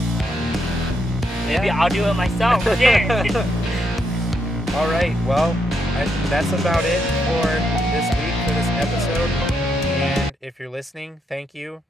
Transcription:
Already playing: A#1 A#2 F3
0.20 D#2 A#2 F3 A#3, kick
0.53 E1 E2 B2 E3, snare, open hi-hat
0.90 B1 E2 B2
1.22 A#1 A#2 F3 A#3, kick, open hi-hat
1.57 A#1 A#2 F3, kick
1.90 A#1 A#2 F3, snare, open hi-hat
2.26 A#2 F3, kick
2.60 A#1 A#2 F3 A#3, open hi-hat
2.95 A#1 A#2 F3, kick
3.29 A#1 A#2 F3, snare, open hi-hat
3.63 A#2 F3 A#3
3.98 A#1 A#2 F3, kick, open hi-hat
4.33 A#2 F3, kick
4.67 A#1 A#2 F3 A#3, snare, open hi-hat
5.01 A#1 A#2 F3, kick
5.37 A#1 A#2 F3, snare
5.71 F#1 A#2 F3 A#3, snare
6.06 G#1 G#2 D#3 G#3, snare
6.24 snare
6.40 F#2 G#2 D#3, snare
6.58 snare
6.74 A#1 A#2 F3 A#3 C#5, kick, crash
7.08 C#2 A#2 F3 A#3, ride
7.27 F5
7.43 A#1 A#2 F3 A#3, snare, ride
7.76 A#2 F3 A#3 F#5, ride
7.80 A#2 F3
8.10 A#1 A#2 F3 A#3 F5, kick, ride
8.47 A#1 A#2 F3 A#3, ride
8.79 A#1 A#2 F3 A#3, snare, ride
9.14 F1 A#2 F3 A#3, ride
9.42 C5
9.49 C#2 C#3 G#3 C#4 C#5, kick, ride
9.82 F2 C#3 G#3 C#4, ride
10.02 F5
10.16 C#2 C#3 G#3 C#4, snare, ride

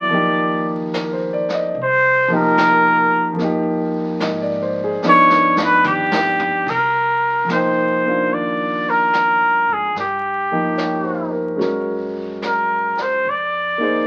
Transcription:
Already playing: F#3 B3 E4 G#4 D5
0.09 D#2 F3 A#3 D#4, brush sweep
0.14 G4
0.93 A#4, snare, hi-hat pedal
1.13 C5
1.33 D5
1.49 muted upright bass stroke, snare
1.54 D#5
1.75 C2, brush sweep
1.83 C5
2.28 F3 A#3 D#4
2.33 G4 A#4
2.58 snare, hi-hat pedal
3.13 muted upright bass stroke
3.33 F3
3.37 F2 A#3 D#4, brush sweep, snare
3.44 G4
4.20 G#2 D#5, snare, hi-hat pedal
4.42 D5
4.62 C5
4.84 G#4
5.02 G2 F3 B3 D4 D#4, snare
5.09 C#5
5.30 snare
5.56 snare
5.64 B4
5.84 G4, hi-hat pedal, mid tom
6.11 snare
6.39 floor tom
6.67 C2 A#4, brush sweep, kick, snare, ride
7.45 F3 A#3
7.49 D#4 C5, snare, hi-hat pedal
7.56 G5
8.05 A#3 D4 F4
8.31 D#2 D5, brush sweep
8.90 A#4
9.13 snare, hi-hat pedal
9.40 G2
9.67 G#2
9.73 G#4
9.95 G2, brush sweep, snare
10.00 G4
10.52 F3 A#3 D#4 G4
10.77 C#5, snare, hi-hat pedal
11.04 C5
11.31 A#4
11.56 F#2 G#3 C#4 F#4
11.60 A#4, brush sweep, snare
12.42 snare, hi-hat pedal
12.46 A#4
12.97 F#2, snare
13.02 C5
13.24 F2, brush sweep
13.29 D5
13.78 A#3 D#4 G#4
13.83 C5

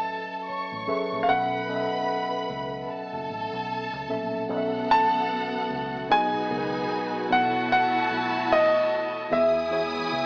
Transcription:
Already playing: A1 F#3 C#4 F#4 A4 B4 D#5 E5 A5
0.48 C#5 C#6, muted fingered electric bass stroke
0.72 A1
0.87 F#3 C#4 G#4 A4 B4 E5
1.12 A#1
1.23 F5
1.27 B1 B2 F#3 C#4 A4 B4 E5 F#5 B5
1.68 B2 F#3 C#4 A4 D#5
1.76 E5
2.50 C#2
2.89 A4 A5
3.13 F#1
3.30 A1
3.53 B1
3.93 C#2
4.08 A#1 B2 F#3 C#4 A4 E5
4.48 B1 B2 E3 F#3 A3 B3 C#4 F#4 A4 D#5 F#5
4.57 E5
4.91 A5
5.14 muted fingered electric bass stroke
5.54 muted fingered electric bass stroke
5.71 C#2
6.09 B1 B2 D#3 F#3 G#3 D#4 G#4 B4 D#5 G#5
6.34 muted fingered electric bass stroke
6.49 C#2 B2 F#3 D#4 G#4 A#4
6.57 B4
7.29 B1 B2 E3 A3 B3 D#4 E4 F#4 A4 C#5 F#5 A5
7.37 E4
7.72 F#5
8.11 B1
8.52 D#5
9.30 E2 E3 G#3 B3 E4 F#4 G#4 E5 G#5 D#6
9.70 E3 B3 F#4 G#4 C#5
10.12 C#2

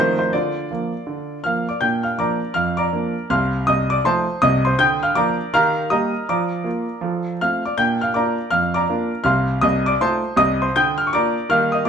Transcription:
Already playing: D#3 F3 C5
0.00 A3 C4 D#4
0.19 D#4 C5
0.33 D3 F4 D5
0.71 F3 A#3
1.07 D3
1.44 F3 A#3 F5 F6
1.69 D5 D6
1.81 A#2 D4 G5 G6
2.03 F5 F6
2.18 F3 A#3 D4 D5 A#5 D6
2.54 F2 F5 F6
2.77 D5 A#5 D6
2.92 F3 A#3 D4
3.30 C2 C3 F5 C6 F6
3.67 C2 C3 D#5 D#6
3.90 D5 D6
4.04 F3 A3 D#4 C5 A5 C6
4.42 C2 C3 D#5 D#6
4.65 C5 C6
4.79 D3 G5 G6
5.03 F5 F6
5.15 F3 A#3 D4 D5 A#5 D6
5.54 D#3 G4 F5 A#5 F6
5.90 G3 A#3 G4 D#5 A#5 D#6
6.29 F3 D5 A#5 D6
6.64 A#3 F4
7.01 F3 A4
7.41 A3 C4 F4 F5 F6
7.65 D5 D6
7.78 A#2 D4 G5 G6
8.01 F5 F6
8.14 A#3 D4 F4 D5 A#5 D6
8.51 F2 F5 F6
8.74 D5 A#5 D6
8.89 A#3 D4 F4
9.24 C2 C3 F5 C6 F6
9.61 C2 C3 D#5 D#6
9.86 D5 D6
10.00 A3 D#4 F4 C5 A5 C6
10.36 C2 C3 D#5 D#6
10.62 C5 C6
10.76 D3 G5 G6
10.98 F6
11.07 C#6
11.13 A#3 D4 F4 D5 A#5 D6
11.49 D#3 G3 A#3 D#4 G4 F5 F6
11.72 D#5 D#6
11.85 F2 D6

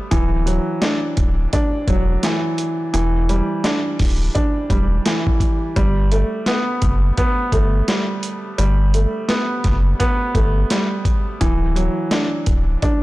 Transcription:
Already playing: G3 A3 B3
0.11 D1 E3, kick, closed hi-hat
0.46 F#3, closed hi-hat
0.82 D4, snare, closed hi-hat
1.17 D1, kick, closed hi-hat
1.53 D4, kick, closed hi-hat
1.88 E1 F#3, kick, closed hi-hat
2.23 E3, snare, closed hi-hat
2.58 closed hi-hat
2.94 E1 E3, closed hi-hat
3.29 G3, closed hi-hat
3.64 D4, snare, closed hi-hat
3.99 D1, kick, snare, open hi-hat
4.35 D4, kick, closed hi-hat
4.70 E1 G3, kick, closed hi-hat
5.06 E3, snare, closed hi-hat
5.27 kick
5.40 kick, closed hi-hat
5.76 G1 G3, kick, closed hi-hat
6.12 A3, closed hi-hat
6.46 B3, snare, closed hi-hat
6.82 F#1, kick, closed hi-hat
7.17 B3, kick, closed hi-hat
7.52 G1 A3, kick, closed hi-hat
7.88 G3, snare, closed hi-hat
8.23 closed hi-hat
8.58 G1 G3, closed hi-hat
8.94 A3, closed hi-hat
9.29 B3, snare, closed hi-hat
9.64 F#1, kick, snare, closed hi-hat
10.00 B3, kick, closed hi-hat
10.34 G1 A3, kick, closed hi-hat
10.70 G3, snare, closed hi-hat
11.05 kick, closed hi-hat
11.41 D1 E3, kick, closed hi-hat
11.76 F#3, closed hi-hat
12.11 D4, snare, closed hi-hat
12.46 D1, kick, closed hi-hat
12.82 D4, kick, closed hi-hat

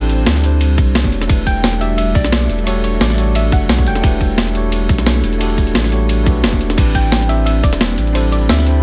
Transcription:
Already playing: A1 G3 C4 D4 E4 G4 A4 C5
0.01 closed hi-hat
0.09 closed hi-hat, shaker
0.26 D2, snare, closed hi-hat, ride
0.36 snare
0.41 C4 D4 E4 G4, closed hi-hat, shaker
0.46 C5
0.61 closed hi-hat, ride
0.78 C2, kick, closed hi-hat, shaker
0.95 snare, closed hi-hat, ride
1.03 E1 A3 D4 F#4 G4 C#5, kick
1.12 A4 E5, closed hi-hat, shaker
1.21 snare, closed hi-hat
1.27 E1 A3 D4 E4 G4, kick, closed hi-hat, ride
1.32 B4
1.47 G5, kick, closed hi-hat, shaker
1.64 snare, closed hi-hat, ride
1.73 snare
1.79 A3 D4 F#4 G4 E5, closed hi-hat, shaker
1.83 D5
1.98 E5, closed hi-hat, ride
2.15 B1 D5, kick, closed hi-hat, shaker
2.24 snare
2.32 snare, closed hi-hat, ride
2.49 E1, closed hi-hat, shaker
2.59 closed hi-hat
2.64 A3 D4 F#4 G4 C#5, closed hi-hat, ride
2.69 A4
2.84 C#5, closed hi-hat, shaker
3.01 A1 D5, snare, closed hi-hat, ride
3.10 snare
3.15 A3 D4 F#4 G4, closed hi-hat, shaker
3.20 C#5
3.35 E5, closed hi-hat, ride
3.52 F#1 F#5, kick, closed hi-hat, shaker
3.69 B1, snare, closed hi-hat, ride
3.77 A3 D4 F#4 G4 C#5, kick
3.86 E1 E4 G5, closed hi-hat, shaker
3.96 snare, closed hi-hat
4.01 E1 A3 D4 E4 G4, kick, closed hi-hat, ride
4.06 B4
4.21 kick, closed hi-hat, shaker
4.38 snare, closed hi-hat, ride
4.47 snare
4.53 A3 D4 F#4 G4, closed hi-hat, shaker
4.57 C#5
4.72 closed hi-hat, ride
4.89 B1, kick, closed hi-hat, shaker
4.98 snare
5.06 snare, closed hi-hat, ride
5.24 E1, closed hi-hat, shaker
5.33 closed hi-hat
5.38 A3 D4 F#4 G4, closed hi-hat, ride
5.43 A4
5.50 closed hi-hat
5.58 kick, closed hi-hat, shaker
5.67 closed hi-hat
5.75 A1, snare, closed hi-hat, ride
5.84 snare
5.91 A3 D4 F#4 G4 C#5, closed hi-hat, shaker
6.09 closed hi-hat, ride
6.24 B1 A3 D4 F#4 G4, kick, closed hi-hat, shaker
6.29 B4
6.36 shaker
6.43 E1, snare, closed hi-hat, ride
6.53 kick
6.61 closed hi-hat, shaker
6.70 snare, closed hi-hat
6.75 A1 G3 C4 D4 E4 G4 B5, kick, closed hi-hat, crash, ride
6.80 B4
6.95 G5, kick, closed hi-hat, shaker
7.12 snare, closed hi-hat, ride
7.21 snare
7.27 C4 D4 E4 G4 E5, closed hi-hat, shaker
7.31 C5
7.46 E5, closed hi-hat, ride
7.63 E1 D5, kick, closed hi-hat, shaker
7.73 snare
7.81 snare, closed hi-hat, ride
7.98 A1, closed hi-hat, shaker
8.07 closed hi-hat
8.12 C4 D4 E4 G4 C5, closed hi-hat, ride
8.17 A4
8.32 D5, closed hi-hat, shaker
8.49 D2 E5, snare, closed hi-hat, ride
8.59 snare
8.64 C4 D4 E4 G4, closed hi-hat, shaker
8.69 C5

